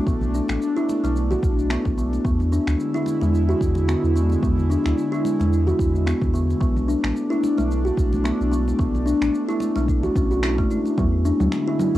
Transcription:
Already playing: A3 D4
0.07 B1 B3, kick, cabasa
0.21 low conga, cabasa
0.34 D4, cabasa
0.48 A1, finger snap, muted conga, high conga, cabasa
0.62 cabasa
0.77 E4, cabasa
0.89 muted conga, cabasa
1.04 B1 A3, muted conga, high conga, cabasa
1.16 cabasa
1.31 F#4, low conga, cabasa
1.43 B1, kick, cabasa
1.59 cabasa
1.70 B3, finger snap, cabasa
1.85 B1, kick, low conga, cabasa
1.98 B3, high conga, cabasa
2.13 muted conga, cabasa
2.25 E2 D3 G#3 B3 E4, kick, cabasa
2.40 low conga, cabasa
2.52 D4, cabasa
2.67 D2, finger snap, muted conga, high conga, cabasa
2.80 cabasa
2.94 E4, cabasa
3.06 muted conga, cabasa
3.21 E2 G#3, muted conga, cabasa
3.35 cabasa
3.49 F#4, cabasa
3.61 E2, kick, cabasa
3.75 muted conga, low conga, cabasa
3.88 B3, finger snap, cabasa
4.04 E2, cabasa
4.16 B3, high conga, cabasa
4.30 high conga, cabasa
4.43 E2 B3, kick, cabasa
4.58 low conga, cabasa
4.70 D4, cabasa
4.84 D2, finger snap, muted conga, high conga, cabasa
4.98 cabasa
5.12 E4, cabasa
5.25 muted conga, cabasa
5.40 E2 G#3, muted conga, high conga, cabasa
5.53 cabasa
5.67 F#4, low conga, cabasa
5.79 E2, kick, cabasa
5.95 cabasa
6.06 B3, finger snap, cabasa
6.21 E2, kick, low conga, cabasa
6.33 B3, high conga, cabasa
6.50 muted conga, cabasa
6.60 B1 A3 B3 D4, kick, cabasa
6.76 low conga, cabasa
6.88 D4, cabasa
7.03 A1, finger snap, muted conga, high conga, cabasa
7.16 cabasa
7.30 E4, cabasa
7.43 muted conga, cabasa
7.58 B1 A3, muted conga, cabasa
7.71 cabasa
7.85 F#4, cabasa
7.97 B1, kick, cabasa
8.13 muted conga, low conga, cabasa
8.24 B3, finger snap, cabasa
8.40 B1, cabasa
8.52 B3, high conga, cabasa
8.68 high conga, cabasa
8.79 B1 B3, kick, cabasa
8.95 low conga, cabasa
9.06 D4, cabasa
9.21 A1, finger snap, muted conga, high conga, cabasa
9.35 cabasa
9.49 E4, cabasa
9.60 muted conga, cabasa
9.76 B1 A3, muted conga, high conga, cabasa
9.88 kick, cabasa
10.03 F#4, low conga, cabasa
10.16 B1 C#4, kick, cabasa
10.31 F#4, cabasa
10.43 E4, finger snap, cabasa
10.58 F#1 A3, kick, low conga, cabasa
10.70 E4, high conga, cabasa
10.85 muted conga, cabasa
10.98 E2 D3 G#3 B3 E4, kick, low conga, cabasa
11.25 D4, cabasa
11.40 D2, low conga, cabasa
11.52 finger snap, cabasa
11.68 E4
11.79 low conga, cabasa
11.94 E2

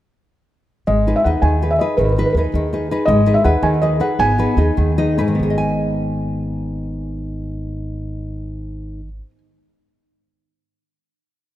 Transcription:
0.87 G#1 G#3 D#5
1.07 D#4 G#4 B4
1.16 E5
1.24 D#2 D#4 G#4 B4 F#5
1.42 D#2 D#3 G#5
1.62 D#4 G#4 B4
1.71 E5
1.79 D#4 G#4 B4 D#5
1.97 G#1 D#3 B4
2.05 B4
2.12 B4
2.18 D#4 G#4 B4
2.26 B4
2.32 D#2 B4
2.37 D#4 G#4 B4
2.54 D#2 D#3
2.73 D#4 G#4 B4
2.91 D#4 G#4 B4
3.05 G#1 G#3 D#5
3.26 D#4 G#4 B4
3.34 E5
3.44 D#2 D#4 G#4 B4 F#5
3.63 D#2 D#3 G#5
3.82 D#4 G#4 B4 D#5
4.00 D#4 G#4 B4 F#5
4.19 G#1 B3 G#5
4.38 D#4 G#4 B4
4.57 D#2 D#4 G#4 B4
4.77 D#2 D#3
4.98 D#4 G#4 B4 D#5
5.18 G#2 D#4 G#4 B4
5.28 D#3
5.35 B3
5.39 G#1 G#4
5.50 D#5
5.58 G#5

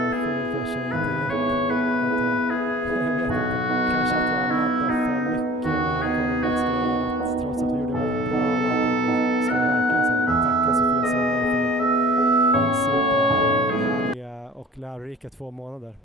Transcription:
Already playing: E2 B3 E4 G#4 A4
0.12 B3 E4 G#4
0.53 B3 E4 G#4
0.92 G#1 B4
1.30 B3 E4 G#4 C#5
1.70 B3 E4 G#4 B4
2.10 B3 E4 G#4
2.50 B3 E4 G#4
2.90 B3 E4 G#4
3.29 B1 F#4
3.69 B3 D#4 F#4
4.09 B3 D#4 F#4
4.49 B3 D#4 E4 F#4
4.88 B3 D#4 F#4
5.26 B3 D#4 F#4
5.64 D#2 F#4
6.02 B3 D#4 F#4 G#4
6.43 B3 D#4 F#4
6.82 B3 D#4 F#4
7.20 B3 D#4 F#4
7.57 B3 D#4 F#4
7.94 B1 A4
8.31 B3 D#4 F#4
8.69 B3 D#4 F#4
9.08 B3 D#4 F#4
9.50 B3 D#4 F#4 F#5
9.88 B3 D#4 F#4
10.27 E2 E5
10.67 B3 G#4
11.03 B3 G#4 D#5
11.43 B3 G#4
11.79 B3 G#4 E5
12.17 B3 G#4
12.54 A1 C#5
12.92 A3 C#4 F#4
13.30 B1
13.70 G#3 B3 E4 G#4

